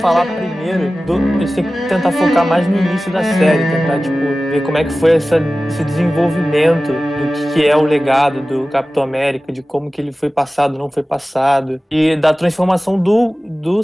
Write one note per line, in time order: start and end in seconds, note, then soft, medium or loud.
0.03 0.27 B3 medium
0.28 0.53 A3 medium
0.54 0.66 G3 medium
0.68 0.93 F#3 medium
0.94 1.07 E3 medium
1.09 1.34 C#2 loud
1.34 1.60 G3 medium
1.61 1.73 A3 loud
1.72 1.99 B3 medium
2.01 2.14 C#4 loud
2.14 2.28 D4 loud
2.29 2.57 B3 medium
2.56 2.71 G3 medium
2.71 2.85 F#3 loud
2.84 3.16 G3 medium
3.15 3.31 A3 loud
3.31 3.48 F#3 loud
3.48 3.83 E3 loud
3.84 4.02 D3 medium
4.03 4.81 C#3 medium
4.81 5.05 D2 medium
5.04 6.58 A2 medium
5.04 9.25 D3 medium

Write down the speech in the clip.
falar sério. primeiro. do- a gente tem que tentar focar mais no início da série, tentar, tipo, ver como é que foi essa, esse desenvolvimento do que, que é o legado do Capitão América, de como que ele foi passado, não foi passado, e da transformação do, do